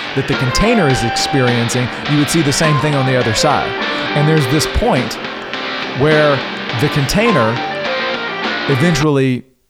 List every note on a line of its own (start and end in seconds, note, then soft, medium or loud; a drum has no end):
0.03 0.28 G1 medium
0.03 0.29 G2 medium
0.03 0.29 D3 medium
0.03 ride medium
0.32 0.57 G1 medium
0.32 0.58 G2 medium
0.32 0.58 D3 medium
0.32 0.48 A#4 medium
0.32 snare loud
0.32 ride loud
0.48 0.62 C5 medium
0.60 0.85 G1 medium
0.60 0.87 G2 medium
0.60 0.87 D3 medium
0.60 0.77 F5 medium
0.60 kick medium
0.60 ride medium
0.79 0.91 G5 medium
0.90 1.15 G1 medium
0.90 1.16 G2 medium
0.90 1.16 D3 medium
0.90 1.47 G5 medium
0.90 kick medium
0.90 ride loud
1.18 1.44 G1 medium
1.18 1.45 G2 medium
1.18 1.45 D3 medium
1.18 kick medium
1.18 ride medium
1.47 1.72 G1 medium
1.47 1.75 G2 medium
1.47 1.75 D3 medium
1.47 1.75 G3 medium
1.47 snare loud
1.47 ride loud
1.77 2.01 D2 medium
1.77 2.03 G2 medium
1.77 2.04 D3 medium
1.77 ride medium
2.05 2.30 C2 medium
2.05 2.33 C3 medium
2.05 2.33 G3 loud
2.05 2.33 C4 loud
2.05 kick loud
2.05 ride loud
2.34 2.60 C2 medium
2.34 2.61 C3 medium
2.34 2.62 G3 medium
2.34 ride medium
2.63 2.89 C2 medium
2.63 2.90 C3 medium
2.63 2.90 G3 medium
2.63 2.78 C6 medium
2.63 snare loud
2.63 ride loud
2.80 2.93 A#5 medium
2.92 3.17 C2 medium
2.92 3.20 C3 medium
2.92 3.20 G3 medium
2.92 3.06 G5 medium
2.92 kick medium
2.92 ride medium
3.08 3.21 D5 loud
3.21 3.46 C2 loud
3.21 3.49 C3 medium
3.21 3.49 G3 medium
3.21 3.36 C#5 medium
3.21 kick loud
3.21 ride loud
3.37 3.49 C5 medium
3.49 3.75 C2 medium
3.49 3.78 C3 medium
3.49 3.78 G3 medium
3.49 3.63 A#4 medium
3.49 kick medium
3.49 ride medium
3.63 3.78 G4 medium
3.77 4.04 C2 medium
3.77 4.07 D4 medium
3.77 snare medium
3.81 4.08 C3 medium
3.81 4.08 G3 medium
3.81 4.08 C4 medium
3.94 high tom medium
4.06 4.33 G2 medium
4.06 4.64 G4 loud
4.06 mid tom medium
4.10 4.36 C3 medium
4.10 4.36 G3 medium
4.23 floor tom medium
4.36 4.62 F1 medium
4.36 4.66 F2 medium
4.36 4.66 C3 medium
4.36 5.52 F3 medium
4.36 4.66 F3 loud
4.36 6.67 C4 medium
4.36 6.67 G4 medium
4.36 kick loud
4.36 crash medium
4.66 4.91 F1 medium
4.66 4.94 F2 medium
4.66 4.94 C3 medium
4.66 ride medium
4.95 5.20 F1 medium
4.95 5.22 F2 medium
4.95 5.23 C3 medium
4.95 snare loud
4.95 ride loud
5.24 5.49 F1 medium
5.24 5.51 F2 medium
5.24 5.51 C3 medium
5.24 kick medium
5.24 ride medium
5.53 5.78 E1 medium
5.53 5.82 C3 medium
5.53 5.82 G3 medium
5.53 5.82 C4 medium
5.53 6.68 D5 medium
5.53 kick loud
5.53 ride loud
5.82 6.07 E1 medium
5.82 6.09 C3 medium
5.82 6.09 G3 medium
5.82 kick medium
5.82 ride medium
6.11 6.36 E1 medium
6.11 6.39 C3 medium
6.11 6.39 G3 medium
6.11 6.39 C4 medium
6.11 snare loud
6.11 ride loud
6.40 6.65 E1 medium
6.40 6.67 C3 medium
6.40 6.67 G3 medium
6.40 ride medium
6.68 6.94 G1 medium
6.68 6.96 G2 medium
6.68 6.97 D3 loud
6.68 7.84 G3 medium
6.68 6.97 G3 loud
6.68 7.84 D4 medium
6.68 7.84 A4 medium
6.68 kick loud
6.68 ride loud
6.97 7.22 G1 medium
6.97 7.24 G2 medium
6.97 7.24 D3 medium
6.97 ride medium
7.26 7.52 G1 medium
7.26 7.53 G2 medium
7.26 7.54 D3 medium
7.26 7.41 C6 medium
7.26 snare loud
7.26 ride loud
7.42 7.56 A#5 medium
7.56 7.81 G1 medium
7.56 7.83 G2 medium
7.56 7.83 D3 medium
7.56 7.70 G5 medium
7.56 kick medium
7.56 ride medium
7.71 7.87 D5 loud
7.84 8.10 A#1 medium
7.84 8.12 A#2 medium
7.84 8.12 F3 medium
7.84 9.00 A#3 medium
7.84 8.13 A#3 medium
7.84 9.00 F4 medium
7.84 9.00 C5 medium
7.84 7.99 C5 medium
7.84 kick medium
7.84 ride medium
8.00 8.14 C5 loud
8.14 8.39 A#1 medium
8.14 8.41 A#2 medium
8.14 8.41 F3 medium
8.14 8.28 A#4 medium
8.14 kick medium
8.14 ride medium
8.29 8.43 G4 loud
8.42 8.68 A#1 medium
8.42 8.71 A#2 medium
8.42 8.71 F3 medium
8.42 8.71 A#3 medium
8.42 8.71 D4 medium
8.42 snare loud
8.42 ride medium
8.71 8.96 F#1 medium
8.71 8.99 A#2 medium
8.71 8.99 F3 medium
8.71 9.03 G4 loud
8.71 ride medium
9.00 9.03 G2 medium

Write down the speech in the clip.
that the container is experiencing, you would see the same thing on the other side. And there's this point where the container eventually